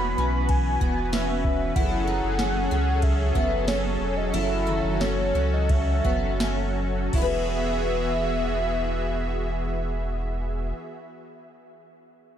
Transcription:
0.00 0.16 E1 loud
0.00 1.72 E3 medium
0.00 1.72 B3 medium
0.00 0.17 C#4 medium
0.00 1.72 F#4 medium
0.00 1.72 B4 medium
0.00 0.50 B5 loud
0.18 0.78 B1 medium
0.18 0.81 C#4 medium
0.49 1.14 G#5 loud
0.49 kick loud
0.49 ride medium
0.81 1.72 E1 medium
0.81 1.12 B3 medium
0.81 kick loud
1.13 1.76 C#4 medium
1.13 1.77 E5 loud
1.13 snare loud
1.13 ride medium
1.13 tambourine medium
1.45 kick medium
1.75 2.21 F#1 loud
1.75 7.09 F#3 medium
1.75 7.09 C#4 medium
1.75 2.08 E4 medium
1.75 4.31 G#4 medium
1.75 7.09 A4 medium
1.75 3.05 F#5 loud
1.75 kick loud
1.75 ride medium
2.07 2.39 D#4 medium
2.24 2.69 F#1 loud
2.39 2.70 C#4 medium
2.39 snare loud
2.39 ride soft
2.39 tambourine medium
2.71 3.32 C#2 medium
2.71 3.35 C#4 medium
3.02 3.69 E5 loud
3.02 kick loud
3.02 ride medium
3.35 3.97 F#1 medium
3.35 3.67 B3 medium
3.35 kick medium
3.68 4.34 C#4 medium
3.68 4.18 C#5 medium
3.68 snare loud
3.68 ride medium
3.68 tambourine medium
4.01 4.32 E1 medium
4.17 4.35 D#5 medium
4.34 4.81 F#1 loud
4.34 4.67 E4 loud
4.34 7.11 F#4 medium
4.34 5.03 E5 loud
4.34 ride medium
4.67 5.01 D#3 medium
4.84 5.33 F#1 loud
5.01 5.34 C#4 medium
5.01 5.55 C#5 medium
5.01 snare loud
5.01 ride medium
5.01 tambourine medium
5.35 6.01 C#2 medium
5.35 6.04 C#4 medium
5.54 5.72 D#5 medium
5.69 6.77 E5 loud
5.69 kick loud
5.69 ride medium
6.05 7.10 F#1 loud
6.05 6.40 B3 medium
6.05 kick medium
6.40 7.14 C#4 medium
6.40 snare loud
6.40 ride medium
6.40 tambourine medium
7.13 10.73 E1 medium
7.13 10.73 E3 medium
7.13 10.73 B3 medium
7.13 7.25 E4 medium
7.13 10.73 F#4 medium
7.13 10.73 G#4 medium
7.13 10.73 E5 medium
7.13 10.74 E5 loud
7.13 kick loud
7.13 crash medium
7.17 10.76 G#4 medium
7.21 10.81 B4 medium
7.21 10.85 E5 medium

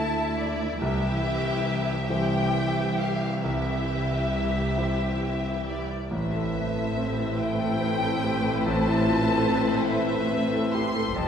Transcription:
0.00 0.77 D2 soft
0.00 0.84 D2 medium
0.00 0.78 A3 soft
0.00 0.77 E4 soft
0.00 0.78 E4 medium
0.00 0.82 E4 medium
0.00 0.78 A4 soft
0.00 0.78 E5 medium
0.00 0.39 A5 medium
0.38 0.81 D5 medium
0.81 5.87 C2 soft
0.81 2.07 C2 medium
0.81 2.07 E3 medium
0.81 2.07 E4 medium
0.81 2.06 G4 medium
0.81 2.06 E5 medium
0.81 2.08 E5 medium
2.09 3.39 E3 soft
2.09 3.41 E3 soft
2.09 3.40 G4 soft
2.09 3.41 G4 medium
2.09 3.39 G4 soft
2.09 3.39 C5 soft
2.09 3.40 E5 medium
2.09 2.99 G5 medium
2.99 3.44 F5 medium
3.43 4.74 C2 soft
3.43 5.87 E3 soft
3.43 5.87 E4 soft
3.43 5.87 G4 soft
3.43 5.87 E5 medium
3.43 5.64 E5 medium
4.77 6.07 E4 soft
4.77 6.08 G4 soft
4.77 6.08 C5 soft
5.67 6.08 D5 medium
6.11 8.61 A1 soft
6.11 11.12 A1 soft
6.11 11.12 A2 soft
6.11 11.12 A3 medium
6.11 11.12 C4 medium
6.11 11.12 E4 medium
6.11 11.12 B4 medium
6.11 11.12 C5 medium
6.11 7.39 E5 medium
6.33 6.67 A4 soft
6.55 6.76 B4 soft
6.76 7.10 A4 soft
6.97 7.31 C4 soft
7.18 7.52 A4 soft
7.39 7.73 E5 soft
7.39 8.66 G5 medium
7.61 7.94 A4 soft
7.81 8.15 C4 soft
8.03 8.36 A4 soft
8.24 8.44 G4 soft
8.45 8.78 A4 soft
8.64 11.13 A1 medium
8.64 9.90 A5 medium
8.87 9.20 E4 soft
9.07 9.28 F4 soft
9.28 9.61 A4 soft
9.49 9.82 C4 soft
9.70 10.03 A4 soft
9.89 10.73 E5 medium
9.89 10.24 E5 soft
10.12 10.45 A4 soft
10.33 10.66 C4 soft
10.54 10.87 A4 soft
10.72 10.95 G4 soft
10.72 11.15 C6 medium
10.96 11.16 A4 soft
11.14 11.27 F1 medium
11.14 11.27 F2 medium
11.14 11.27 G3 medium
11.14 11.27 C4 medium
11.14 11.27 F4 medium
11.14 11.27 G4 medium
11.14 11.27 C5 medium
11.14 11.27 A5 medium

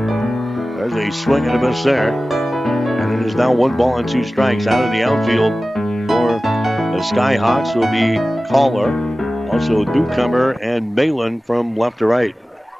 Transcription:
0.00 0.15 A1 medium
0.00 0.16 A2 medium
0.08 1.44 G#4 medium
0.08 1.44 B4 medium
0.08 1.26 D5 medium
0.21 0.51 B2 medium
0.56 0.75 G#3 medium
0.56 0.76 B3 medium
0.56 0.76 E4 medium
0.92 1.21 E3 medium
1.26 1.54 D#2 medium
1.26 1.54 D#3 medium
1.49 1.94 B4 medium
1.49 1.94 D5 medium
1.49 1.89 F#5 medium
1.62 1.89 E3 medium
1.62 1.90 G#4 medium
1.97 2.24 D3 medium
1.97 2.25 F#4 medium
1.97 2.29 G#4 medium
1.97 2.29 B4 medium
1.97 2.26 E5 medium
2.30 2.58 C#3 medium
2.30 2.52 E4 medium
2.30 2.51 G#4 medium
2.30 2.51 B4 medium
2.30 2.48 D5 loud
2.52 2.84 E4 medium
2.52 2.84 G#4 medium
2.52 2.81 B4 medium
2.65 2.92 B2 medium
2.65 2.93 D4 medium
2.86 4.20 E4 medium
2.86 4.20 A4 medium
2.86 4.03 C#5 medium
2.99 3.28 A2 medium
2.99 3.19 C#4 medium
3.34 3.53 E3 medium
3.34 3.53 A3 medium
3.34 3.53 C#4 medium
3.69 3.98 E2 medium
4.03 4.22 E3 medium
4.03 4.22 A3 medium
4.03 4.23 C#4 medium
4.37 4.66 G#2 loud
4.70 4.90 E3 medium
4.70 4.90 B3 medium
4.70 4.90 E4 medium
4.70 5.04 B4 loud
4.70 5.00 F#5 loud
5.06 5.35 A2 loud
5.06 5.26 C#4 medium
5.06 5.26 A4 medium
5.06 5.25 C#5 medium
5.06 5.24 E5 loud
5.27 5.38 E4 medium
5.27 5.59 A4 medium
5.27 5.56 C#5 loud
5.39 5.58 E3 medium
5.39 5.59 A3 medium
5.39 5.59 E4 medium
5.62 5.73 D#5 medium
5.75 6.04 G#2 loud
6.09 6.28 E3 medium
6.09 6.28 B3 medium
6.09 6.28 E4 medium
6.09 6.29 E5 medium
6.09 6.28 G#5 loud
6.09 6.27 B5 loud
6.29 6.41 G#5 loud
6.44 6.73 A2 loud
6.44 6.64 C#4 medium
6.44 6.64 C#5 medium
6.44 6.64 E5 medium
6.44 6.62 A5 loud
6.64 6.97 A4 medium
6.64 6.97 C#5 medium
6.64 6.94 F#5 loud
6.77 6.96 E3 medium
6.77 6.97 C#4 medium
6.77 6.97 E4 medium
6.98 7.44 E5 medium
6.98 7.44 G#5 medium
6.98 7.39 B5 medium
7.11 7.41 G#2 medium
7.47 7.66 E3 medium
7.47 7.66 B3 medium
7.47 7.66 E4 medium
7.47 7.67 B4 medium
7.47 7.67 E5 medium
7.47 7.65 G#5 loud
7.68 7.79 E5 medium
7.82 8.10 A2 medium
7.82 8.02 C#4 medium
7.82 7.99 F#5 loud
8.01 8.13 E5 medium
8.16 8.35 E3 medium
8.16 8.34 C#4 medium
8.16 8.35 E4 medium
8.16 8.33 D#5 loud
8.37 8.48 E5 medium
8.50 8.79 B2 medium
8.50 8.70 D#4 medium
8.50 9.71 F#4 medium
8.50 9.71 B4 medium
8.50 9.55 D#5 medium
8.84 9.10 D#2 medium
8.84 9.10 D#3 medium
9.19 9.45 C#2 medium
9.19 9.45 C#3 medium
9.52 9.78 D#2 medium
9.52 9.78 D#3 medium
9.87 10.16 E1 medium
9.87 10.16 E2 medium
9.87 10.07 E4 medium
9.87 10.07 G#4 medium
9.87 10.05 B4 medium
10.09 10.54 G#4 medium
10.09 10.54 B4 medium
10.09 10.49 D#5 medium
10.20 10.39 E3 soft
10.20 10.40 G#3 soft
10.20 10.40 B3 medium

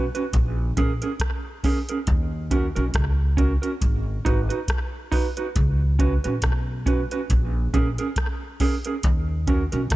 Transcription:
0.15 0.24 C#4 medium
0.15 0.23 F#4 medium
0.15 0.23 B4 medium
0.15 closed hi-hat soft
0.33 0.72 A#1 loud
0.33 kick loud
0.33 closed hi-hat medium
0.77 0.99 A#1 medium
0.77 0.91 C#4 medium
0.77 0.91 G#4 medium
0.77 0.92 A#4 medium
0.77 kick loud
0.77 closed hi-hat medium
1.02 1.11 C#4 medium
1.02 1.10 G#4 medium
1.02 1.10 A#4 medium
1.02 closed hi-hat soft
1.20 kick medium
1.20 cross-stick loud
1.20 closed hi-hat medium
1.64 1.78 C#4 medium
1.64 1.78 G#4 medium
1.64 1.79 A#4 medium
1.64 kick loud
1.64 open hi-hat medium
1.89 1.98 C#4 medium
1.89 1.98 G#4 medium
1.89 1.97 A#4 medium
1.89 closed hi-hat medium
2.07 2.68 D#2 loud
2.07 kick loud
2.07 closed hi-hat loud
2.51 2.65 C#4 medium
2.51 2.65 F#4 loud
2.51 2.66 A#4 medium
2.51 kick medium
2.51 closed hi-hat medium
2.75 2.93 B1 medium
2.75 2.84 C#4 medium
2.75 2.84 F#4 medium
2.75 2.84 A#4 medium
2.75 closed hi-hat soft
2.94 3.56 C#2 medium
2.94 kick loud
2.94 cross-stick loud
2.94 closed hi-hat medium
3.37 3.51 C#4 medium
3.37 3.52 F#4 loud
3.37 3.52 A#4 loud
3.37 kick medium
3.37 closed hi-hat medium
3.62 3.71 C#4 medium
3.62 3.71 F#4 medium
3.62 3.70 A#4 medium
3.62 closed hi-hat soft
3.81 4.20 G#1 medium
3.81 kick loud
3.81 closed hi-hat medium
4.25 4.48 G#1 medium
4.25 4.39 D#4 medium
4.25 4.39 F#4 medium
4.25 4.39 B4 medium
4.25 kick loud
4.25 closed hi-hat medium
4.49 4.59 D#4 soft
4.49 4.58 F#4 medium
4.49 4.58 B4 medium
4.49 closed hi-hat soft
4.68 kick loud
4.68 cross-stick loud
4.68 closed hi-hat medium
5.12 5.25 D#4 medium
5.12 5.26 F#4 medium
5.12 5.26 B4 loud
5.12 kick loud
5.12 open hi-hat medium
5.37 5.46 D#4 soft
5.37 5.46 F#4 medium
5.37 5.45 B4 medium
5.37 closed hi-hat medium
5.56 6.17 C#2 loud
5.56 kick loud
5.56 closed hi-hat medium
5.99 6.13 C#4 medium
5.99 6.13 F#4 medium
5.99 6.14 B4 medium
5.99 kick medium
5.99 closed hi-hat medium
6.24 6.41 A#1 medium
6.24 6.33 C#4 soft
6.24 6.33 F#4 medium
6.24 6.32 B4 medium
6.24 closed hi-hat soft
6.42 7.04 B1 medium
6.42 kick loud
6.42 cross-stick loud
6.42 closed hi-hat medium
6.86 7.00 C#4 medium
6.86 7.00 F#4 medium
6.86 7.01 B4 medium
6.86 kick loud
6.86 closed hi-hat medium
7.11 7.20 C#4 soft
7.11 7.20 F#4 medium
7.11 7.19 B4 medium
7.11 closed hi-hat soft
7.30 7.69 A#1 loud
7.30 kick loud
7.30 closed hi-hat medium
7.74 7.96 A#1 medium
7.74 7.87 C#4 medium
7.74 7.87 G#4 medium
7.74 7.88 A#4 medium
7.74 kick loud
7.74 closed hi-hat medium
7.98 8.07 C#4 medium
7.98 8.07 G#4 medium
7.98 8.06 A#4 medium
7.98 closed hi-hat soft
8.16 kick loud
8.16 cross-stick loud
8.16 closed hi-hat medium
8.60 8.74 C#4 medium
8.60 8.75 G#4 medium
8.60 8.75 A#4 medium
8.60 kick medium
8.60 open hi-hat medium
8.85 8.94 C#4 soft
8.85 8.94 G#4 medium
8.85 8.93 A#4 medium
8.85 closed hi-hat medium
9.03 9.65 D#2 loud
9.03 kick loud
9.03 closed hi-hat loud
9.47 9.61 C#4 medium
9.47 9.62 F#4 medium
9.47 9.62 A#4 medium
9.47 kick medium
9.47 closed hi-hat medium
9.72 9.89 B1 medium
9.72 9.81 C#4 medium
9.72 9.81 F#4 medium
9.72 9.80 A#4 medium
9.72 closed hi-hat soft
9.90 9.96 C#2 loud
9.90 kick loud
9.90 cross-stick loud
9.90 closed hi-hat medium

